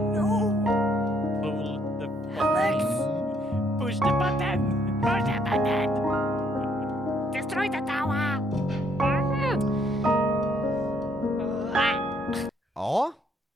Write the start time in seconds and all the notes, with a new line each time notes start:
Already playing: C#2 G#2 G#4 D#5 G#5
0.16 G#3
0.66 C#4 A#4 F5 A#5
1.23 D#4
1.84 C#4
2.40 D#4 D#5 A#5 D#6
2.99 C#4
3.52 G#2
4.02 C#2 C#5 G#5 C#6
4.54 G#2
5.03 A#3 A#4 F5 A#5
5.52 C4 G#4 D#5 G#5
6.04 D#4 A#5 C6
6.10 D#6 F6
6.55 C4
7.06 D#4
7.56 C4
8.05 G#2
8.52 F#1
9.00 C#2 C#5 G#5 C#6
9.53 G#3
10.04 A#3 D#5 A#5 D#6
10.63 C#4
11.23 A#3
11.75 C#4 G#5 D#6 G#6
12.28 A#3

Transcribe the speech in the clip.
No! Pull the Alex! fucking... Push the button! Push the button! Destroy the tower! Ja.